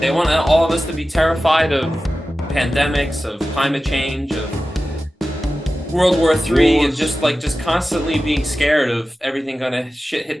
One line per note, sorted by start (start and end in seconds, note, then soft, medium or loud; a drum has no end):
0.02 0.18 E3 medium
0.02 closed hi-hat medium
0.25 0.41 E2 loud
0.25 kick loud
0.25 closed hi-hat medium
0.47 0.63 E2 medium
0.47 kick medium
0.47 closed hi-hat medium
0.47 mid tom medium
0.70 0.86 B1 medium
0.70 snare loud
0.70 closed hi-hat medium
0.92 1.08 D2 medium
0.92 closed hi-hat medium
1.15 1.47 E2 loud
1.15 kick loud
1.15 high tom medium
1.38 high tom medium
1.60 1.76 E2 loud
1.60 mid tom medium
1.83 1.98 E3 loud
1.83 mid tom medium
1.94 mid tom medium
2.05 2.21 E2 loud
2.05 kick loud
2.05 mid tom medium
2.28 2.44 E2 loud
2.39 mid tom medium
2.50 2.66 C#2 medium
2.50 floor tom medium
2.62 floor tom medium
2.73 2.89 C#2 medium
2.73 floor tom loud
2.84 floor tom medium
2.95 3.27 D2 loud
2.95 kick loud
2.95 closed hi-hat medium
3.18 closed hi-hat medium
3.41 3.56 D2 loud
3.41 snare loud
3.41 closed hi-hat medium
3.63 3.79 D3 medium
3.63 closed hi-hat medium
3.86 4.02 D2 loud
3.86 kick loud
3.86 closed hi-hat medium
4.08 4.24 D2 medium
4.08 closed hi-hat medium
4.31 4.46 B1 medium
4.31 snare loud
4.31 closed hi-hat medium
4.53 4.69 C#2 loud
4.53 closed hi-hat medium
4.53 mid tom loud
4.76 5.07 D2 loud
4.76 kick loud
4.76 closed hi-hat medium
4.98 closed hi-hat medium
5.21 5.37 D2 loud
5.21 snare loud
5.21 closed hi-hat medium
5.44 5.59 D3 medium
5.44 kick loud
5.44 closed hi-hat medium
5.66 5.82 D2 loud
5.66 kick loud
5.66 closed hi-hat medium
5.89 6.04 D2 loud
5.89 closed hi-hat medium
6.11 6.27 B1 medium
6.11 snare loud
6.11 closed hi-hat medium
6.34 6.50 A1 medium
6.34 closed hi-hat medium
6.34 mid tom loud
6.56 6.88 B1 loud
6.56 kick loud
6.56 closed hi-hat medium
6.79 closed hi-hat medium
7.01 7.17 B1 loud
7.01 snare loud
7.01 closed hi-hat medium
7.24 7.40 B2 loud
7.24 closed hi-hat medium
7.47 7.62 B1 loud
7.47 kick medium
7.47 closed hi-hat medium
7.69 7.85 B1 loud
7.69 closed hi-hat medium
7.92 8.07 G#1 medium
7.92 snare loud
7.92 closed hi-hat medium
8.14 8.30 A1 medium
8.14 closed hi-hat medium
8.14 mid tom loud
8.37 8.68 B1 loud
8.37 kick loud
8.37 closed hi-hat medium
8.59 closed hi-hat medium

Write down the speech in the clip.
They want all of us to be terrified of pandemics, of climate change, of World War Three and just like just constantly being scared of everything gonna shit hit